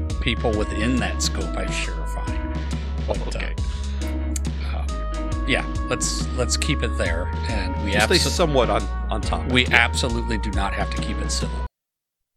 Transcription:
0.09 C#2 G#3 G#4 C#5, kick, closed hi-hat
0.37 snare
0.51 E3 B3, kick, closed hi-hat
0.56 D#4
0.81 snare
0.97 snare, closed hi-hat
1.24 snare
1.35 F#5
1.40 G#1 E5, closed hi-hat
1.65 E3 B3 E4, snare
1.84 B4, closed hi-hat
2.26 C#2 E3 B3 D#4, kick, closed hi-hat
2.55 snare
2.71 snare, closed hi-hat
2.98 snare
3.14 G#1, snare, closed hi-hat
3.58 C#2, kick, open hi-hat
3.84 closed hi-hat
4.01 E3 B3 D#4, closed hi-hat
4.45 snare, closed hi-hat
4.88 G#1 D#5, closed hi-hat
5.12 E3 B3, closed hi-hat
5.17 D#4
5.32 C#5, kick, closed hi-hat
5.59 snare
5.75 C#5, kick, closed hi-hat
6.03 snare
6.18 C#2 D#5, snare, closed hi-hat
6.62 C#5, closed hi-hat
7.06 D#2 A#4, kick, closed hi-hat
7.33 snare
7.48 F#3 A#3, kick, closed hi-hat
7.52 C#4
7.76 snare
7.93 snare, closed hi-hat
8.20 snare
8.36 A#1 F#4, closed hi-hat
8.61 F#3 A#3 D#4, snare
8.80 closed hi-hat
9.23 D#2 F#3 A#3 C#4, kick, closed hi-hat
9.50 snare
9.66 A#4, snare, closed hi-hat
9.94 snare
10.10 A#1, closed hi-hat
10.53 B1 C#5, kick, closed hi-hat
10.81 snare
10.96 D#3 A3 C#4, snare, closed hi-hat
11.24 snare
11.41 B4, snare, closed hi-hat

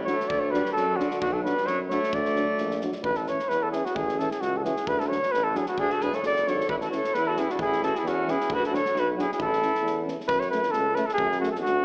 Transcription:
0.05 F#3 A3 D4 C#5, snare
0.20 snare
0.28 D2 A3 D5, kick
0.40 A3 C#5
0.51 F#3 G3 D4 B4, snare
0.65 snare
0.73 F#2 F#3 A4, snare
0.96 D3 F#3 D4 F#4, snare
1.11 snare
1.19 B1 D3 F#4, kick
1.32 F#3 A4
1.44 F#3 G3 D4 B4, snare
1.57 snare
1.65 F#2 F#3 C#5, snare
1.89 F#3 A3 D4 C#5, snare
2.03 snare
2.13 D2 A3 D5, kick
2.25 snare
2.36 F#3 D4, snare
2.58 A#1, snare
2.71 snare
2.81 F#3 D4, snare
2.92 snare
3.03 A1 B4, kick
3.15 A4, snare
3.27 E3 C#4 C#5, snare
3.39 snare
3.49 E2 B4, snare
3.63 A4
3.71 E3 C#4 G#4, snare
3.85 F#4, snare
3.95 A1 G#4, kick
4.09 snare
4.19 E3 C#4 A4, snare
4.31 G#4, snare
4.41 C#2 F#4, snare
4.57 A4
4.63 E3 C#4 G#4, snare
4.76 snare
4.87 D2 B4, kick
5.00 A4, snare
5.09 F#3 D4 C#5, snare
5.23 snare
5.32 A1 B4, snare
5.44 A4
5.54 F#3 D4 G#4, snare
5.66 F#4, snare
5.78 D2 D4 G#4, kick
5.90 F#4 A4, snare
6.00 E1 F#3 D4 G#4 B4, snare
6.13 A4 C#5, snare
6.23 F#1 A4 D5, snare
6.36 snare
6.46 G#1 F#3 D4 A4 C#5, snare
6.61 snare
6.68 A1 E4 B4, kick
6.81 F#4 A4, snare
6.91 E3 C#4 C#5, snare
6.96 A4
7.04 snare
7.13 E2 B4, snare
7.18 E4
7.28 F#4 A4
7.37 E3 C#4 E4 G#4, snare
7.50 D4 F#4, snare
7.59 A1 G#4, kick
7.64 E4
7.72 snare
7.81 E3 C#4 F#4 A4, snare
7.95 E4 G#4, snare
8.04 E2 F#4, snare
8.08 C#4
8.26 E3 C#4, snare
8.30 E4 G#4
8.41 snare
8.49 D2, kick
8.54 F#4 B4
8.64 F#4 A4, snare
8.70 F#3 D4
8.74 A4 C#5, snare
8.85 snare
8.94 B1 F#4, snare
8.99 B4
9.15 F#3 D4, snare
9.20 E4 G#4
9.32 E4 G#4, snare
9.39 A1 A4, kick
9.44 E4
9.53 snare
9.60 E3 C#4, snare
9.75 snare
9.82 E2
9.87 snare
10.05 E3 C#4, snare
10.20 snare
10.28 F#2 B4, kick
10.40 C#5, snare
10.51 A3 C#4 B4, snare
10.63 snare
10.71 C#2 A4, snare
10.95 A3 C#4 B4, snare
11.06 A4, snare
11.14 G#4
11.18 F#2, kick
11.32 snare
11.39 A3 C#4 F#4
11.43 snare
11.52 A4, snare
11.62 D2 F#4, snare

